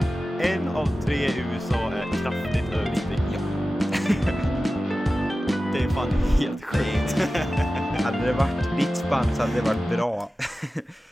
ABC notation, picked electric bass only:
X:1
M:4/4
L:1/16
Q:1/4=144
K:Flyd
V:1 name="Picked electric bass" clef=bass
F,,,2 z2 F,,3 E,,,3 E,,,2 z F,,2 z | F,,,2 z2 F,,3 E,,,3 E,,,2 z F,,, G,,,2- | G,,,4 G,,3 F,,,3 F,,,2 z G,,2 z | G,,,2 z2 G,,3 F,,,3 F,,, z4 z |
D,,3 D,,2 z C,, F,,4 A,,, G,,2 A,,,2 | F,,2 z F,3 F,, D,,6 F,, F,2 |]